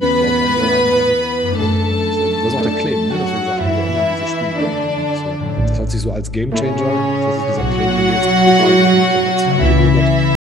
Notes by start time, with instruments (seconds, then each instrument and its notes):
Already playing: double bass section E2, harp E2 A3 C#4 G4, cello section B3, violin section B4 B5
0.60 viola section A3 C#4
1.43 harp F#2
1.48 harp A3
1.52 harp D4
1.56 double bass section F#2, cello section A3, harp A4, violin section A4
1.61 violin section A5
2.62 viola section A3 D4
3.10 cello section F#3, violin section F#4 F#5
3.59 double bass section F#2, cello section E3, violin section E4 E5
4.60 cello section D3, viola section A3 D4, violin section D4 D5
5.40 harp A2
5.44 harp A3
5.49 harp E4
5.53 harp A4
5.58 double bass section A1
6.54 cello section C#3, viola section A3 E4, violin section C#4 C#5
7.44 harp B2 D4
7.53 harp E4
7.58 cello section F#3, violin section F#4 F#5, harp G#4
7.62 double bass section B1
8.63 viola section G#3 E4
9.45 harp C#3
9.49 harp A3
9.54 harp E4
9.58 double bass section C#2, violin section E4, harp A4
9.62 cello section E3, violin section E5